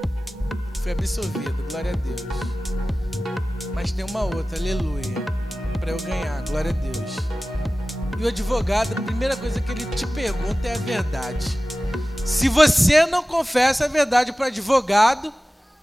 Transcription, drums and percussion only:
0.03 kick
0.27 open hi-hat
0.51 kick, cross-stick
0.75 open hi-hat
0.99 kick
1.22 open hi-hat
1.46 kick, cross-stick
1.70 open hi-hat
1.94 kick
2.18 open hi-hat
2.41 kick, cross-stick
2.65 open hi-hat
2.89 kick
3.13 open hi-hat
3.37 kick, cross-stick
3.61 open hi-hat
3.84 kick
4.08 open hi-hat
4.32 kick, cross-stick
4.56 open hi-hat
4.80 kick
5.03 open hi-hat
5.27 kick, cross-stick
5.51 open hi-hat
5.75 kick
5.99 open hi-hat
6.23 kick, cross-stick
6.46 open hi-hat
6.70 kick
6.94 open hi-hat
7.18 kick, cross-stick
7.42 open hi-hat
7.65 kick
7.89 open hi-hat
8.13 kick, cross-stick
8.37 open hi-hat
8.61 kick
8.84 open hi-hat
9.08 kick, cross-stick
9.32 open hi-hat
9.56 kick
9.80 open hi-hat
10.03 kick, cross-stick
10.27 open hi-hat
10.51 kick
10.75 open hi-hat
10.99 kick, cross-stick
11.22 open hi-hat
11.46 kick
11.70 open hi-hat
11.94 kick, cross-stick
12.18 open hi-hat
12.42 kick

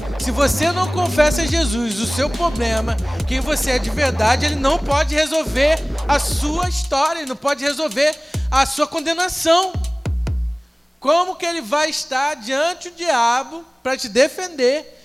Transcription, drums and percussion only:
0.20 closed hi-hat
0.41 closed hi-hat
0.63 snare, closed hi-hat
0.84 closed hi-hat
1.06 closed hi-hat
1.27 closed hi-hat
1.48 kick, closed hi-hat
1.70 closed hi-hat
1.91 closed hi-hat
2.13 closed hi-hat
2.34 snare, closed hi-hat
2.56 closed hi-hat
2.77 closed hi-hat
2.89 kick
2.98 closed hi-hat
3.20 kick, closed hi-hat
3.41 closed hi-hat
3.63 closed hi-hat
3.84 closed hi-hat
4.06 closed hi-hat
4.27 closed hi-hat
4.48 closed hi-hat
4.70 closed hi-hat
4.91 kick, closed hi-hat
5.13 closed hi-hat
5.34 closed hi-hat
5.56 closed hi-hat
5.77 closed hi-hat
5.98 closed hi-hat
6.20 closed hi-hat
6.31 kick
6.41 closed hi-hat
6.63 kick, closed hi-hat
6.84 closed hi-hat
7.06 closed hi-hat
7.27 closed hi-hat
7.48 closed hi-hat
7.70 closed hi-hat
7.91 closed hi-hat
8.13 closed hi-hat
8.34 kick, closed hi-hat
8.56 closed hi-hat
8.77 closed hi-hat
8.98 closed hi-hat
9.20 closed hi-hat
9.41 closed hi-hat
9.63 closed hi-hat
9.74 kick
9.84 closed hi-hat
10.06 kick
10.27 kick

